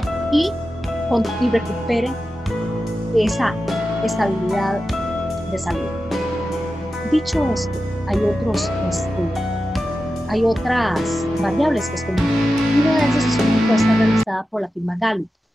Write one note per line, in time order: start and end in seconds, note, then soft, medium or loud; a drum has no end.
0.00 2.43 E1 medium
0.00 0.70 B3 medium
0.00 kick medium
0.00 closed hi-hat medium
0.04 2.07 E2 medium
0.04 0.87 E5 medium
0.43 closed hi-hat soft
0.84 1.66 E3 soft
0.84 1.28 E5 medium
0.84 kick medium
0.84 closed hi-hat soft
1.25 2.47 G#3 medium
1.25 snare medium
1.25 closed hi-hat medium
1.29 2.14 G#5 medium
1.65 3.28 E3 medium
1.65 closed hi-hat soft
2.06 2.47 B3 soft
2.06 closed hi-hat soft
2.46 4.86 A1 medium
2.46 4.50 A2 medium
2.46 kick medium
2.46 closed hi-hat medium
2.50 3.31 B4 medium
2.87 closed hi-hat soft
3.27 4.08 A3 medium
3.27 3.67 C#5 medium
3.27 kick medium
3.27 closed hi-hat soft
3.68 4.90 C#4 medium
3.68 4.53 E5 medium
3.68 snare medium
3.68 closed hi-hat medium
4.09 4.90 A3 medium
4.09 closed hi-hat soft
4.49 4.91 E4 soft
4.49 4.89 F#5 medium
4.49 closed hi-hat soft
4.89 7.29 E1 medium
4.89 6.93 E2 medium
4.89 5.75 E5 medium
4.89 kick medium
4.89 closed hi-hat medium
5.30 closed hi-hat soft
5.70 6.51 E3 medium
5.70 kick medium
5.70 closed hi-hat soft
5.75 6.14 C#5 medium
6.11 7.34 G3 medium
6.11 7.00 B4 medium
6.11 snare medium
6.11 closed hi-hat medium
6.52 7.33 E3 medium
6.52 closed hi-hat soft
6.93 10.43 B3 medium
6.93 closed hi-hat soft
7.33 9.72 B0 medium
7.33 9.36 B1 medium
7.33 8.15 B4 medium
7.33 kick medium
7.33 closed hi-hat medium
7.73 closed hi-hat soft
8.13 8.95 F#2 medium
8.13 8.57 C#5 medium
8.13 kick medium
8.13 closed hi-hat soft
8.54 9.76 B2 medium
8.54 9.39 E5 medium
8.54 snare medium
8.54 closed hi-hat medium
8.95 9.76 F#2 medium
8.95 closed hi-hat soft
9.35 9.76 F#3 medium
9.35 9.74 F#5 medium
9.35 closed hi-hat soft
9.75 12.15 E1 medium
9.75 11.78 E2 medium
9.75 10.94 D5 medium
9.75 kick medium
9.75 closed hi-hat medium
10.16 closed hi-hat medium
10.56 11.37 E3 medium
10.56 kick medium
10.56 closed hi-hat soft
10.96 12.19 G#3 medium
10.96 11.75 E4 medium
10.96 11.86 B4 medium
10.96 snare medium
10.96 closed hi-hat medium
11.37 12.19 E3 medium
11.37 closed hi-hat medium
11.77 12.19 B3 medium
11.77 closed hi-hat medium
12.18 12.47 A1 medium
12.18 12.99 A2 medium
12.18 14.21 A2 medium
12.18 14.23 E3 loud
12.18 12.60 A3 medium
12.18 12.59 C#4 medium
12.18 13.00 C#4 loud
12.18 12.59 E4 medium
12.18 12.57 A4 loud
12.18 kick loud
12.18 ride loud
12.58 12.88 A1 medium
12.58 12.98 A3 medium
12.58 13.39 C#4 medium
12.58 12.98 C#4 medium
12.58 13.00 E4 medium
12.58 13.00 A4 medium
12.58 ride medium
12.99 13.57 A1 medium
12.99 13.40 A3 medium
12.99 14.23 A3 medium
12.99 13.40 B3 medium
12.99 13.40 C#4 medium
12.99 13.39 E4 medium
12.99 13.38 A4 medium
12.99 ride medium
13.39 14.17 A3 medium
13.39 13.79 A3 medium
13.39 14.19 C#4 medium
13.39 13.80 C#4 medium
13.39 13.80 E4 medium
13.39 13.81 A4 medium
13.39 snare loud
13.39 ride loud
13.79 14.23 A1 medium
13.79 14.22 A3 medium
13.79 14.21 C#4 medium
13.79 14.21 E4 medium
13.79 14.23 A4 medium
13.79 14.19 A4 medium
13.79 ride medium
14.20 ride medium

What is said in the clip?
y, y recupere esa estabilidad de salud. Dicho esto, hay otros, este, hay otras variables que esto mide. Y una de ellas es una encuesta realizada por la firma Gallup,